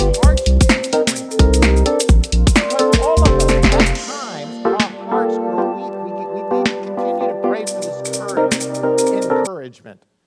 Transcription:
Already playing: ambient pad G4 D5 A5, vibraphone B4
0.00 sub bass G1, open hi-hat
0.14 open hi-hat, maracas
0.23 sub bass C2, ambient pad C4, vibraphone C5, kick, maracas
0.37 closed hi-hat, maracas
0.46 sub bass C2, open hi-hat
0.61 vibraphone C5, kick, closed hi-hat, maracas
0.69 snare, maracas
0.84 closed hi-hat, maracas
0.93 synth stab C4 D#4 A#4, open hi-hat
1.07 snare, closed hi-hat, maracas
1.16 maracas
1.31 vibraphone A4, maracas
1.39 sub bass C2, synth stab C4 D#4 A#4, kick, open hi-hat
1.54 closed hi-hat, maracas
1.62 vibraphone G4, snare, open hi-hat, maracas
1.77 maracas
1.86 synth stab C4 D4 A4, ambient pad A#4, vibraphone A#4, open hi-hat
1.97 ambient pad F5, closed hi-hat, maracas
2.09 sub bass A#1, kick, maracas
2.15 ambient pad C6
2.24 closed hi-hat, maracas
2.32 sub bass A#1, open hi-hat
2.47 kick, closed hi-hat, maracas
2.56 vibraphone D5, snare, maracas
2.70 closed hi-hat, maracas
2.79 synth stab C4 D4 A4, open hi-hat
2.92 vibraphone A#4, kick, snare, closed hi-hat, maracas
3.02 maracas
3.17 sub bass D2, closed hi-hat, maracas
3.25 sub bass F1, synth stab C4 D4 A4, vibraphone G4, kick, snare, open hi-hat
3.40 closed hi-hat, maracas
3.48 synth stab C4 D4 A4, snare, maracas
3.63 kick, snare, closed hi-hat, maracas
3.72 synth stab C4 D4 A4, open hi-hat
3.80 snare
3.86 open hi-hat, maracas
3.95 analog synth pad G3 A#3 F4 D5 A5, ambient pad G4, crash
4.22 ambient pad D5
4.53 ambient pad A5
4.65 synth stab A#3 F4 G4 A4
4.80 snare
5.11 synth stab A#3 F4 G4 A4
5.58 synth stab B3 F4 G4, analog synth pad B4
6.51 synth stab B3 F4 G4
6.65 snare
6.97 synth stab B3 F4 G4
7.21 synth stab B3 F4 G4
7.44 synth stab B3 F4 G4
7.67 analog synth pad C3 D#4 G4 A#4 D5, ambient pad C4, maracas
7.82 maracas
8.05 maracas
8.13 maracas
8.28 maracas
8.37 synth stab C4 D#4 A#4
8.51 snare, maracas
8.60 maracas
8.74 maracas
8.83 synth stab C4 D#4 A#4
8.98 maracas
9.06 maracas
9.22 maracas
9.30 ambient pad A#3, analog synth pad A#3 F4 A4 C5, synth stab C4 D4 A4 A#4

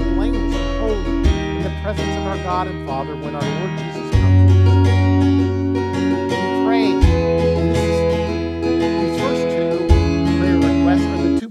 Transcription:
Already playing: upright bass E1, steel-string acoustic guitar C#5
0.00 steel-string acoustic guitar C#4 E4 A#4
0.33 steel-string acoustic guitar C#4 E4 A#4 C#5
0.51 steel-string acoustic guitar C#3 E3 C#4 E4 A#4 C#5
0.87 steel-string acoustic guitar C#4 E4 A#4 C#5
1.05 steel-string acoustic guitar C#4 E4 A#4 C#5
1.23 upright bass D#2, steel-string acoustic guitar D#3 G3 A#3 D#4 G4 D#5
1.60 steel-string acoustic guitar A#3 D#4 G4 D#5
1.96 steel-string acoustic guitar D#3 G3 A#3 D#4 G4 D#5
2.32 steel-string acoustic guitar A#3 D#4 G4 D#5
2.50 steel-string acoustic guitar A#3 D#4 G4 D#5
2.87 steel-string acoustic guitar A#3 D#4 G4 D#5
3.22 steel-string acoustic guitar A#3 D#4 G4 D#5
3.40 steel-string acoustic guitar D#3 G3 A#3 D#4 G4 D#5
3.78 steel-string acoustic guitar A#3 D#4 G4 D#5
3.95 steel-string acoustic guitar A#3 D#4 G4 D#5
4.12 upright bass F#2, steel-string acoustic guitar F#3 C#4 F#4 A#4, tonewheel organ A#3 C#4 F#4
4.48 steel-string acoustic guitar F#3 C#4 F#4 A#4
4.66 steel-string acoustic guitar C#4 F#4 A#4
4.84 steel-string acoustic guitar F#3 C#4 F#4 A#4
5.20 steel-string acoustic guitar F#3 C#4 F#4 A#4
5.39 steel-string acoustic guitar C#4 F#4 A#4
5.75 steel-string acoustic guitar C#4 F#4 A#4
5.93 steel-string acoustic guitar F#3 C#4 F#4 A#4
6.11 steel-string acoustic guitar C#4 F#4 A#4
6.29 steel-string acoustic guitar F#3 C#4 F#4 A#4
6.83 steel-string acoustic guitar C#4 F#4 A#4
7.01 upright bass E2, steel-string acoustic guitar E3 G#3 B3 E4 G#4, tonewheel organ E3 E4 G#4 B4
7.38 steel-string acoustic guitar G#3 B3 E4 G#4
7.56 steel-string acoustic guitar B3 E4 G#4
7.74 steel-string acoustic guitar E3 G#3 B3 E4 G#4
8.09 steel-string acoustic guitar G#3 B3 E4 G#4
8.27 steel-string acoustic guitar B3 E4 G#4
8.62 steel-string acoustic guitar B3 E4 G#4
8.80 steel-string acoustic guitar G#3 B3 E4 G#4
8.98 steel-string acoustic guitar B3 E4 G#4
9.17 steel-string acoustic guitar E3 G#3 B3 E4 G#4
9.71 steel-string acoustic guitar B3 E4 G#4
9.89 upright bass E2, steel-string acoustic guitar E3 G#3 C#4 E4 G#4, tonewheel organ G#3 C#4
10.25 steel-string acoustic guitar G#3 C#4 E4 G#4
10.44 steel-string acoustic guitar C#4 E4 G#4
10.61 steel-string acoustic guitar E3 G#3 C#4 E4 G#4
10.97 steel-string acoustic guitar G#3 C#4 E4 G#4
11.16 steel-string acoustic guitar C#4 E4 G#4

